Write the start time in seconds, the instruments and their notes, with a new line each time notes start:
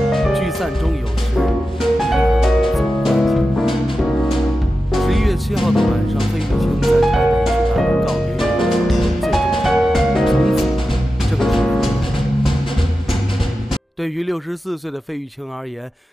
Already playing: upright bass C#2, grand piano A#4 C#5 F5
0.12 grand piano D#5, snare
0.23 upright bass F2, grand piano G4 G#4 D5, brush sweep, kick
0.54 snare, hi-hat pedal
0.63 upright bass D#2
0.74 upright bass B1, snare
0.85 upright bass A#1, brush sweep, kick
1.06 snare
1.17 snare, hi-hat pedal
1.36 grand piano F#3 A#3 C#4 F4
1.48 upright bass D#2, brush sweep, kick
1.80 grand piano A#4, snare, hi-hat pedal
1.99 upright bass C#2, grand piano G#5, snare
2.11 upright bass A#1, grand piano A#4 C#5 F#5, brush sweep, kick
2.42 grand piano F#4 A#4 D#5, snare, hi-hat pedal
2.62 muted upright bass stroke, snare
2.74 upright bass C#2, grand piano E4 G#4 C#5, brush sweep, kick
3.05 grand piano G#3 B3 E4 D#5, snare, hi-hat pedal
3.24 upright bass G2
3.36 upright bass C2, brush sweep, kick
3.56 grand piano A3 A#3 D4 E4
3.68 snare, hi-hat pedal
3.88 snare
3.98 upright bass B1, grand piano F#3 A#3 C#4 D#4, brush sweep, kick
4.30 snare, hi-hat pedal
4.62 upright bass F#1, brush sweep, kick
4.92 grand piano F#3 A#3 C#4 F#4, snare, hi-hat pedal
5.13 kick, snare
5.24 upright bass C#2, brush sweep, kick
5.56 upright bass G#2, snare, hi-hat pedal
5.75 grand piano F3 A#3 B3 D#4, snare
5.88 upright bass G#1, brush sweep, kick
6.19 snare, hi-hat pedal
6.39 snare
6.50 upright bass F#1, grand piano F3 G#3 A#3 C#4, brush sweep, kick
6.82 grand piano A#4, snare, hi-hat pedal
7.02 grand piano G#5, snare
7.13 upright bass A#1, grand piano A#4 C#5 F#5, brush sweep, kick
7.46 grand piano A#4 C#5 F5, snare, hi-hat pedal
7.65 snare
7.76 upright bass F#1, grand piano F3 G#3 A#3 C#4 A#4 D#5, brush sweep, kick
8.07 snare, hi-hat pedal
8.38 upright bass A#1, grand piano F4 G#4 D5, snare
8.58 grand piano F3 G#3 A#3 F4, snare
8.71 snare, hi-hat pedal
8.90 upright bass E2, kick, crash
9.01 upright bass D#2, brush sweep, kick, snare
9.23 grand piano D#5
9.32 upright bass F2, grand piano C#5 G#5, kick, snare, hi-hat pedal
9.52 snare
9.64 upright bass D#2, grand piano A#4 C#5 F#5, brush sweep, kick, snare
9.95 upright bass C#2, grand piano F5, kick, snare, hi-hat pedal
10.15 grand piano F#3 A#3 C4 D#4 F#4 A#4 D#5, snare
10.26 upright bass C2, brush sweep, kick, snare
10.57 upright bass A#1, kick, snare, hi-hat pedal
10.78 snare
10.88 upright bass B1, brush sweep, kick, snare
11.20 upright bass G#1, kick, snare, hi-hat pedal
11.39 grand piano G#3 A#3 C#4 F4, snare
11.51 upright bass A#1, brush sweep, kick, snare
11.82 upright bass B1, kick, snare, hi-hat pedal
12.02 kick, snare
12.14 upright bass C#2, brush sweep, kick, snare
12.45 upright bass D#2, kick, snare, hi-hat pedal
12.64 muted upright bass stroke, snare
12.77 upright bass E2, brush sweep, kick, snare
13.08 upright bass G2, kick, snare, hi-hat pedal
13.28 snare
13.39 upright bass A2, brush sweep, kick, snare
13.71 upright bass B2, kick, snare, hi-hat pedal